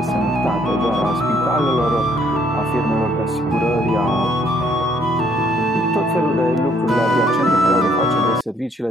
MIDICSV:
0, 0, Header, 1, 4, 480
1, 0, Start_track
1, 0, Tempo, 379027
1, 79, Time_signature, 9, 3, 24, 8
1, 10647, End_track
2, 0, Start_track
2, 0, Title_t, "Tin whistle"
2, 0, Program_c, 0, 75
2, 91, Note_on_c, 0, 80, 96
2, 267, Note_on_c, 0, 81, 84
2, 286, Note_off_c, 0, 80, 0
2, 450, Note_on_c, 0, 80, 84
2, 469, Note_off_c, 0, 81, 0
2, 600, Note_on_c, 0, 83, 76
2, 619, Note_off_c, 0, 80, 0
2, 832, Note_on_c, 0, 85, 78
2, 851, Note_off_c, 0, 83, 0
2, 986, Note_off_c, 0, 85, 0
2, 1003, Note_on_c, 0, 85, 60
2, 1150, Note_off_c, 0, 85, 0
2, 1160, Note_on_c, 0, 85, 84
2, 1292, Note_off_c, 0, 85, 0
2, 1321, Note_on_c, 0, 86, 77
2, 1526, Note_on_c, 0, 88, 81
2, 1545, Note_off_c, 0, 86, 0
2, 2003, Note_on_c, 0, 85, 86
2, 2022, Note_off_c, 0, 88, 0
2, 2257, Note_on_c, 0, 86, 100
2, 2276, Note_off_c, 0, 85, 0
2, 2756, Note_on_c, 0, 83, 73
2, 2775, Note_off_c, 0, 86, 0
2, 2994, Note_on_c, 0, 81, 74
2, 3013, Note_off_c, 0, 83, 0
2, 3954, Note_off_c, 0, 81, 0
2, 4442, Note_on_c, 0, 80, 87
2, 4920, Note_on_c, 0, 83, 82
2, 4939, Note_off_c, 0, 80, 0
2, 5162, Note_on_c, 0, 85, 101
2, 5181, Note_off_c, 0, 83, 0
2, 5632, Note_off_c, 0, 85, 0
2, 5643, Note_on_c, 0, 86, 87
2, 5868, Note_on_c, 0, 85, 90
2, 5887, Note_off_c, 0, 86, 0
2, 6341, Note_off_c, 0, 85, 0
2, 6348, Note_on_c, 0, 83, 89
2, 6580, Note_on_c, 0, 81, 113
2, 6599, Note_off_c, 0, 83, 0
2, 8267, Note_off_c, 0, 81, 0
2, 8713, Note_on_c, 0, 83, 112
2, 9208, Note_on_c, 0, 86, 90
2, 9227, Note_off_c, 0, 83, 0
2, 9411, Note_on_c, 0, 88, 99
2, 9430, Note_off_c, 0, 86, 0
2, 9898, Note_on_c, 0, 86, 85
2, 9917, Note_off_c, 0, 88, 0
2, 10117, Note_on_c, 0, 85, 95
2, 10136, Note_off_c, 0, 86, 0
2, 10600, Note_off_c, 0, 85, 0
2, 10607, Note_on_c, 0, 83, 87
2, 10647, Note_off_c, 0, 83, 0
2, 10647, End_track
3, 0, Start_track
3, 0, Title_t, "Melodica"
3, 0, Program_c, 1, 22
3, 8736, Note_on_c, 1, 71, 81
3, 9225, Note_on_c, 1, 74, 85
3, 9231, Note_off_c, 1, 71, 0
3, 9443, Note_on_c, 1, 76, 74
3, 9457, Note_off_c, 1, 74, 0
3, 9909, Note_on_c, 1, 74, 79
3, 9944, Note_off_c, 1, 76, 0
3, 10135, Note_off_c, 1, 74, 0
3, 10136, Note_on_c, 1, 73, 79
3, 10647, Note_off_c, 1, 73, 0
3, 10647, End_track
4, 0, Start_track
4, 0, Title_t, "Grand piano"
4, 0, Program_c, 2, 0
4, 0, Note_on_c, 2, 47, 60
4, 97, Note_on_c, 2, 35, 60
4, 318, Note_off_c, 2, 47, 0
4, 337, Note_on_c, 2, 47, 42
4, 562, Note_off_c, 2, 47, 0
4, 563, Note_on_c, 2, 52, 48
4, 792, Note_off_c, 2, 52, 0
4, 802, Note_on_c, 2, 47, 64
4, 1056, Note_on_c, 2, 71, 49
4, 1282, Note_off_c, 2, 71, 0
4, 1287, Note_on_c, 2, 52, 44
4, 1508, Note_off_c, 2, 47, 0
4, 1514, Note_off_c, 2, 52, 0
4, 1527, Note_on_c, 2, 47, 61
4, 1785, Note_on_c, 2, 71, 42
4, 2007, Note_off_c, 2, 71, 0
4, 2012, Note_on_c, 2, 52, 42
4, 2201, Note_off_c, 2, 35, 0
4, 2224, Note_off_c, 2, 47, 0
4, 2237, Note_off_c, 2, 52, 0
4, 2248, Note_on_c, 2, 38, 63
4, 2496, Note_on_c, 2, 45, 37
4, 2723, Note_off_c, 2, 45, 0
4, 2726, Note_on_c, 2, 50, 47
4, 2948, Note_on_c, 2, 45, 56
4, 2955, Note_off_c, 2, 50, 0
4, 3198, Note_on_c, 2, 69, 47
4, 3433, Note_on_c, 2, 50, 46
4, 3434, Note_off_c, 2, 69, 0
4, 3647, Note_off_c, 2, 45, 0
4, 3666, Note_on_c, 2, 45, 58
4, 3669, Note_off_c, 2, 50, 0
4, 3903, Note_on_c, 2, 69, 47
4, 4147, Note_off_c, 2, 69, 0
4, 4153, Note_on_c, 2, 50, 49
4, 4358, Note_off_c, 2, 38, 0
4, 4375, Note_off_c, 2, 45, 0
4, 4385, Note_on_c, 2, 40, 54
4, 4389, Note_off_c, 2, 50, 0
4, 4645, Note_on_c, 2, 47, 39
4, 4879, Note_off_c, 2, 47, 0
4, 4885, Note_on_c, 2, 52, 52
4, 5113, Note_on_c, 2, 47, 63
4, 5115, Note_off_c, 2, 52, 0
4, 5370, Note_on_c, 2, 71, 50
4, 5602, Note_off_c, 2, 71, 0
4, 5612, Note_on_c, 2, 52, 47
4, 5818, Note_off_c, 2, 47, 0
4, 5837, Note_on_c, 2, 47, 62
4, 5839, Note_off_c, 2, 52, 0
4, 6082, Note_on_c, 2, 71, 50
4, 6317, Note_off_c, 2, 71, 0
4, 6323, Note_on_c, 2, 52, 40
4, 6506, Note_off_c, 2, 40, 0
4, 6540, Note_off_c, 2, 47, 0
4, 6555, Note_off_c, 2, 52, 0
4, 6567, Note_on_c, 2, 45, 56
4, 6810, Note_on_c, 2, 52, 36
4, 7041, Note_off_c, 2, 52, 0
4, 7056, Note_on_c, 2, 57, 51
4, 7281, Note_off_c, 2, 57, 0
4, 7283, Note_on_c, 2, 52, 64
4, 7536, Note_on_c, 2, 76, 45
4, 7764, Note_off_c, 2, 76, 0
4, 7781, Note_on_c, 2, 57, 44
4, 7993, Note_off_c, 2, 52, 0
4, 8003, Note_off_c, 2, 57, 0
4, 8012, Note_on_c, 2, 52, 58
4, 8275, Note_on_c, 2, 76, 49
4, 8493, Note_off_c, 2, 76, 0
4, 8493, Note_on_c, 2, 57, 46
4, 8674, Note_off_c, 2, 45, 0
4, 8706, Note_off_c, 2, 52, 0
4, 8719, Note_off_c, 2, 57, 0
4, 8731, Note_on_c, 2, 47, 68
4, 8988, Note_on_c, 2, 62, 41
4, 8994, Note_on_c, 2, 66, 35
4, 8995, Note_on_c, 2, 71, 46
4, 9192, Note_off_c, 2, 62, 0
4, 9200, Note_off_c, 2, 47, 0
4, 9201, Note_off_c, 2, 66, 0
4, 9209, Note_off_c, 2, 71, 0
4, 9211, Note_on_c, 2, 62, 47
4, 9220, Note_on_c, 2, 66, 41
4, 9228, Note_on_c, 2, 71, 54
4, 9457, Note_on_c, 2, 42, 62
4, 9600, Note_off_c, 2, 62, 0
4, 9605, Note_off_c, 2, 66, 0
4, 9610, Note_off_c, 2, 71, 0
4, 9707, Note_on_c, 2, 62, 40
4, 9710, Note_on_c, 2, 66, 47
4, 9716, Note_on_c, 2, 71, 50
4, 9922, Note_off_c, 2, 42, 0
4, 9930, Note_off_c, 2, 62, 0
4, 9937, Note_off_c, 2, 66, 0
4, 9940, Note_off_c, 2, 71, 0
4, 9949, Note_on_c, 2, 62, 46
4, 9956, Note_on_c, 2, 66, 39
4, 9959, Note_on_c, 2, 71, 46
4, 10166, Note_on_c, 2, 47, 62
4, 10330, Note_off_c, 2, 62, 0
4, 10334, Note_off_c, 2, 66, 0
4, 10336, Note_off_c, 2, 71, 0
4, 10416, Note_on_c, 2, 62, 46
4, 10421, Note_on_c, 2, 66, 38
4, 10427, Note_on_c, 2, 71, 55
4, 10632, Note_off_c, 2, 62, 0
4, 10633, Note_off_c, 2, 66, 0
4, 10635, Note_off_c, 2, 47, 0
4, 10643, Note_off_c, 2, 71, 0
4, 10647, End_track
0, 0, End_of_file